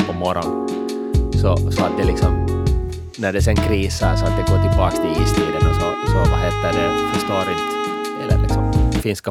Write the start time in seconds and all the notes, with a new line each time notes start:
Already playing: F#1 F#4
0.00 snare
0.25 closed hi-hat, shaker
0.42 A#3 C#4 F4 F#4 G#4, closed hi-hat, shaker
0.68 snare, closed hi-hat, shaker
0.89 closed hi-hat, shaker
1.13 kick, closed hi-hat, shaker
1.33 F#1, closed hi-hat
1.57 closed hi-hat, shaker
1.76 A#3 C#4 F4 F#4 G#4 C5, finger snap, snare, closed hi-hat, shaker
2.02 A#4, kick, closed hi-hat, shaker
2.22 F1 G#4, kick, closed hi-hat, shaker
2.48 F#4, closed hi-hat, shaker
2.67 E1, kick, closed hi-hat, shaker
2.92 closed hi-hat, shaker
3.14 closed hi-hat
3.38 E1, closed hi-hat, shaker
3.56 E4, finger snap, snare, closed hi-hat, shaker
3.83 closed hi-hat, shaker
4.00 G#1 E4, closed hi-hat, shaker
4.26 snare, closed hi-hat, shaker
4.47 F#1, closed hi-hat, shaker
4.71 kick, closed hi-hat, shaker
4.91 B3 D#4 E4 F#4 G#4, closed hi-hat
5.15 G#1 G#4, closed hi-hat, shaker
5.34 finger snap, muted fingered electric bass stroke, snare, closed hi-hat, shaker
5.60 F#1, kick, closed hi-hat, shaker
5.80 closed hi-hat, shaker
6.06 A1 A#4, closed hi-hat, shaker
6.25 G#1 G#4, kick, closed hi-hat, shaker
6.50 closed hi-hat, shaker
6.71 A#3 C4 D#4 G#4 G5, closed hi-hat
6.97 closed hi-hat, shaker
7.14 finger snap, snare, closed hi-hat, shaker
7.41 closed hi-hat, shaker
7.58 closed hi-hat, shaker
7.84 snare, closed hi-hat, shaker
8.04 closed hi-hat, shaker
8.30 G#1, kick, closed hi-hat, shaker
8.49 G#1 A#3 C4 D#4 A#4 G5, closed hi-hat, shaker
8.73 A#1, kick, closed hi-hat, shaker
8.77 snare
8.92 finger snap, snare, closed hi-hat, shaker